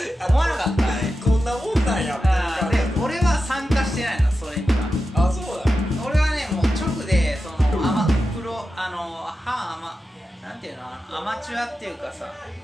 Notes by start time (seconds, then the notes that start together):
0.29 kick, closed hi-hat, muted conga
0.41 closed hi-hat
0.53 open hi-hat
0.66 closed hi-hat, high conga
0.78 kick, snare, closed hi-hat, muted conga
0.90 closed hi-hat, muted conga
1.02 open hi-hat, high conga, low conga
1.17 closed hi-hat
1.26 kick, closed hi-hat, muted conga, high conga, low conga
1.41 closed hi-hat
1.52 open hi-hat
1.64 closed hi-hat
1.75 kick, snare, closed hi-hat
1.87 closed hi-hat, muted conga, high conga
1.98 open hi-hat, low conga
2.13 closed hi-hat
2.24 kick, closed hi-hat, muted conga
2.36 closed hi-hat, muted conga
2.48 open hi-hat
2.61 closed hi-hat, high conga
2.72 kick, snare, closed hi-hat, muted conga
2.85 closed hi-hat, muted conga
2.96 open hi-hat, high conga, low conga
3.11 closed hi-hat
3.21 kick, closed hi-hat, muted conga, high conga, low conga
3.33 closed hi-hat, muted conga
3.46 open hi-hat
3.59 closed hi-hat
3.70 kick, snare, closed hi-hat, muted conga
3.82 closed hi-hat, high conga
3.93 open hi-hat, low conga
4.08 closed hi-hat
4.19 kick, closed hi-hat
4.31 closed hi-hat, muted conga
4.44 open hi-hat
4.56 closed hi-hat, high conga
4.68 kick, snare, closed hi-hat
4.81 closed hi-hat, muted conga
4.92 open hi-hat, high conga, low conga
5.07 closed hi-hat
5.17 kick, closed hi-hat, muted conga, high conga, low conga
5.31 closed hi-hat
5.42 open hi-hat
5.54 closed hi-hat
5.65 kick, snare, closed hi-hat, muted conga
5.78 closed hi-hat, high conga
5.90 open hi-hat, low conga
6.03 closed hi-hat
6.14 kick, closed hi-hat, muted conga
6.27 closed hi-hat
6.38 open hi-hat
6.51 closed hi-hat, high conga
6.63 kick, snare, closed hi-hat
6.75 closed hi-hat, muted conga
6.87 open hi-hat, high conga, low conga
7.02 closed hi-hat
7.12 kick, closed hi-hat, muted conga, high conga, low conga
7.24 closed hi-hat, muted conga
7.36 open hi-hat
7.49 closed hi-hat
7.59 kick, snare, closed hi-hat
7.72 closed hi-hat, high tom, high conga
7.84 mid tom, open hi-hat, low conga
7.97 closed hi-hat, floor tom
8.08 kick, snare, open hi-hat, high conga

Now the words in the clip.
思わなかった？あれ。こんなもんなんや。ってで俺は参加してないのそれには。あそうなんや。俺はねもう直でそのアマプロあの半アマなんていうのアマチュアっていうかさ